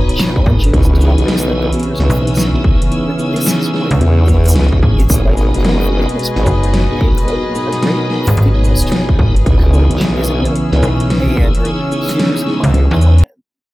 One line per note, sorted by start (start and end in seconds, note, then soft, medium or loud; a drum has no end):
0.00 0.17 G#1 loud
0.00 0.70 B2 medium
0.00 0.33 B3 medium
0.00 0.33 D#4 medium
0.00 0.33 F#4 medium
0.00 0.70 F#4 medium
0.00 0.74 G#4 medium
0.00 2.26 B4 medium
0.00 0.33 C#5 loud
0.00 0.74 D#5 medium
0.00 0.72 A#5 medium
0.09 closed hi-hat medium
0.19 snare loud
0.19 closed hi-hat medium
0.36 0.45 B3 medium
0.36 0.45 D#4 medium
0.36 0.45 F#4 medium
0.36 0.45 G#4 medium
0.36 kick loud
0.46 0.72 G#1 loud
0.46 0.63 B3 medium
0.46 0.63 D#4 medium
0.46 0.63 F#4 medium
0.46 0.63 A#4 medium
0.46 kick loud
0.64 closed hi-hat medium
0.73 1.15 C#2 loud
0.73 5.06 C#3 medium
0.73 5.06 E3 medium
0.73 0.90 B3 medium
0.73 5.06 B3 medium
0.73 6.71 C#4 medium
0.73 0.90 D#4 medium
0.73 0.90 E4 medium
0.73 0.90 G#4 medium
0.73 kick loud
0.73 closed hi-hat medium
0.89 13.24 G#4 medium
1.00 1.53 B3 medium
1.00 1.53 D#4 medium
1.00 1.53 E4 medium
1.00 1.53 G#4 loud
1.00 shaker medium
1.18 1.70 B1 loud
1.18 closed hi-hat medium
1.28 snare loud
1.28 closed hi-hat medium
1.42 5.10 E6 medium
1.55 1.72 B3 loud
1.55 1.72 D#4 medium
1.55 1.72 E4 medium
1.55 1.72 G#4 loud
1.73 closed hi-hat medium
1.80 closed hi-hat soft
1.83 closed hi-hat medium
1.99 2.08 C#2 loud
1.99 2.51 B3 medium
1.99 2.51 D#4 medium
1.99 2.51 E4 medium
1.99 2.51 B4 loud
1.99 snare soft
2.10 2.52 B1 medium
2.10 shaker medium
2.27 closed hi-hat medium
2.37 snare loud
2.37 closed hi-hat medium
2.54 2.63 B3 medium
2.54 2.63 D#4 medium
2.54 2.63 E4 medium
2.54 2.63 F#4 medium
2.64 2.81 B3 medium
2.64 2.81 D#4 medium
2.64 2.81 E4 medium
2.64 2.81 G#4 loud
2.64 kick loud
2.82 closed hi-hat medium
2.91 3.08 B3 medium
2.91 3.08 D#4 medium
2.91 3.08 E4 medium
2.91 3.08 G#4 medium
2.91 closed hi-hat medium
3.19 3.71 B3 medium
3.19 3.71 D#4 medium
3.19 3.71 E4 medium
3.19 3.71 G#4 loud
3.19 shaker medium
3.36 snare soft
3.36 closed hi-hat medium
3.47 snare loud
3.47 closed hi-hat medium
3.74 3.90 B3 medium
3.74 3.90 D#4 medium
3.74 3.90 E4 medium
3.74 3.90 G#4 loud
3.74 snare soft
3.91 3.99 C#2 loud
3.91 closed hi-hat medium
4.01 4.54 E2 medium
4.01 closed hi-hat medium
4.18 4.69 B3 medium
4.18 4.69 D#4 medium
4.18 4.69 E4 medium
4.18 4.69 B4 loud
4.28 kick medium
4.28 shaker medium
4.46 closed hi-hat medium
4.48 closed hi-hat soft
4.50 closed hi-hat soft
4.53 4.70 C#2 loud
4.53 snare loud
4.53 closed hi-hat soft
4.55 closed hi-hat medium
4.64 closed hi-hat soft
4.68 4.81 C#2 loud
4.68 closed hi-hat soft
4.72 4.81 B3 medium
4.72 4.81 D#4 medium
4.72 4.81 E4 medium
4.72 4.81 F#4 medium
4.72 kick loud
4.83 5.08 G#1 medium
4.83 4.99 B3 medium
4.83 4.99 D#4 medium
4.83 4.99 E4 medium
4.83 4.99 G#4 medium
4.83 kick loud
5.00 closed hi-hat medium
5.10 5.52 G#1 loud
5.10 9.43 B2 medium
5.10 7.26 G#3 medium
5.10 5.27 B3 medium
5.10 5.27 D#4 medium
5.10 5.26 F#4 medium
5.10 9.43 F#4 medium
5.10 5.27 A#4 medium
5.10 kick loud
5.10 closed hi-hat medium
5.33 10.23 B4 medium
5.33 9.47 D#5 medium
5.37 5.90 B3 medium
5.37 5.90 D#4 medium
5.37 5.90 F#4 medium
5.37 5.89 A#4 medium
5.37 shaker medium
5.54 6.06 F#1 loud
5.54 closed hi-hat medium
5.65 snare loud
5.65 closed hi-hat soft
5.92 6.08 B3 medium
5.92 6.08 D#4 medium
5.92 6.08 F#4 medium
5.92 6.08 A#4 loud
6.09 closed hi-hat medium
6.19 closed hi-hat medium
6.36 6.45 G#1 loud
6.36 6.87 B3 medium
6.36 6.87 D#4 medium
6.36 6.87 F#4 medium
6.36 6.87 C#5 loud
6.36 snare soft
6.46 6.88 F#1 medium
6.46 shaker medium
6.63 closed hi-hat medium
6.74 snare loud
6.74 closed hi-hat medium
6.91 7.00 B3 medium
6.91 7.00 D#4 medium
6.91 7.00 F#4 medium
6.91 7.00 G#4 medium
7.01 7.17 B3 medium
7.01 7.17 D#4 medium
7.01 7.17 F#4 medium
7.01 7.17 A#4 loud
7.01 kick loud
7.18 closed hi-hat medium
7.28 9.44 F#3 medium
7.28 7.44 B3 medium
7.28 7.44 D#4 medium
7.28 7.44 F#4 medium
7.28 7.44 A#4 medium
7.28 closed hi-hat medium
7.55 8.08 B3 medium
7.55 8.08 D#4 medium
7.55 8.07 F#4 medium
7.55 8.08 A#4 loud
7.55 shaker medium
7.72 snare soft
7.72 closed hi-hat medium
7.82 snare loud
7.82 closed hi-hat medium
8.10 8.26 B3 medium
8.10 8.26 D#4 medium
8.10 8.26 F#4 medium
8.10 8.26 A#4 loud
8.10 snare soft
8.27 8.36 G#1 loud
8.27 closed hi-hat medium
8.37 8.90 G#1 loud
8.37 closed hi-hat soft
8.54 9.06 B3 medium
8.54 9.06 D#4 medium
8.54 9.06 F#4 medium
8.54 9.06 C#5 loud
8.64 shaker medium
8.82 closed hi-hat medium
8.92 snare loud
8.92 closed hi-hat medium
9.09 9.17 B3 medium
9.09 9.17 D#4 medium
9.09 9.17 F#4 medium
9.09 9.18 G#4 medium
9.09 kick loud
9.19 9.45 G#1 loud
9.19 9.35 B3 medium
9.19 9.35 D#4 medium
9.19 9.35 F#4 medium
9.19 9.35 A#4 loud
9.19 kick loud
9.36 closed hi-hat medium
9.46 9.88 C#2 loud
9.46 13.24 C#3 medium
9.46 13.24 E3 medium
9.46 11.62 B3 medium
9.46 9.63 B3 medium
9.46 13.24 C#4 medium
9.46 9.63 D#4 medium
9.46 9.63 E4 medium
9.46 9.63 G#4 medium
9.46 kick loud
9.46 closed hi-hat medium
9.73 10.26 B3 medium
9.73 10.26 D#4 medium
9.73 10.26 E4 medium
9.73 10.26 G#4 loud
9.73 shaker medium
9.90 10.42 B1 loud
9.90 closed hi-hat medium
10.01 13.24 E6 medium
10.01 snare loud
10.01 closed hi-hat medium
10.28 10.44 B3 medium
10.28 10.44 D#4 medium
10.28 10.44 E4 medium
10.28 10.44 G#4 loud
10.45 closed hi-hat medium
10.56 closed hi-hat medium
10.72 10.81 C#2 loud
10.72 11.24 B3 medium
10.72 11.24 D#4 medium
10.72 11.24 E4 medium
10.72 11.24 B4 loud
10.72 snare soft
10.82 11.24 B1 medium
10.82 shaker medium
11.00 closed hi-hat medium
11.10 snare loud
11.10 closed hi-hat medium
11.27 11.36 B3 medium
11.27 11.36 D#4 medium
11.27 11.36 E4 medium
11.27 11.36 F#4 medium
11.37 11.54 B3 medium
11.37 11.53 D#4 medium
11.37 11.53 E4 medium
11.37 11.54 G#4 loud
11.37 kick loud
11.55 closed hi-hat medium
11.64 11.81 B3 medium
11.64 13.24 C#4 medium
11.64 11.81 D#4 medium
11.64 11.81 E4 medium
11.64 11.81 G#4 medium
11.64 closed hi-hat medium
11.92 12.44 B3 medium
11.92 12.44 D#4 medium
11.92 12.44 E4 medium
11.92 12.44 G#4 loud
11.92 shaker medium
12.09 snare soft
12.09 closed hi-hat medium
12.19 snare loud
12.19 closed hi-hat medium
12.46 12.63 B3 loud
12.46 12.63 D#4 medium
12.46 12.63 E4 medium
12.46 12.63 G#4 loud
12.46 snare soft
12.63 12.72 C#2 loud
12.63 closed hi-hat medium
12.74 12.88 C#2 loud
12.74 closed hi-hat medium
12.91 13.24 E2 loud
12.91 13.24 B3 medium
12.91 13.24 D#4 medium
12.91 13.24 E4 medium
12.91 13.24 B4 loud
13.02 shaker medium
13.18 closed hi-hat medium